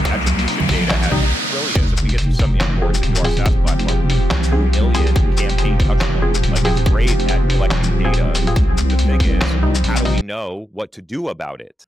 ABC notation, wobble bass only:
X:1
M:4/4
L:1/8
Q:"Swing 16ths" 1/4=141
K:Fm
V:1 name="Wobble bass" clef=bass
C,,2 z B,,,3 z2 | F,,,6 E,,,2- | E,,, F,,,3 C,,4 | F,,,6 E,,,2- |
E,,, F,,,3 E,,,4 | C,,6 B,,,2 |]